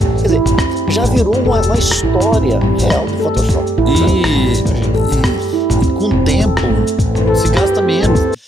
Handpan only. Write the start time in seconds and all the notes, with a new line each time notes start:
0.00 G4
0.29 E4
0.58 C4
0.87 G3
1.16 A3
1.46 A4
1.74 G4
2.04 E4
2.33 C4
2.62 G3
2.91 A3
3.20 A4
3.49 G4
3.78 E4
4.07 C4
4.36 G3
4.65 A3
4.95 A4
5.24 G4
5.53 E4
5.82 C4
6.11 C4
6.28 C4
6.40 A4
6.69 A3
6.99 A3
7.27 A4
7.57 G4
7.86 C4
8.15 C4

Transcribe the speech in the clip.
Quer dizer, já virou uma, uma história real do Photoshop. Então, E- jeito. E, e com o tempo se gasta menos. né?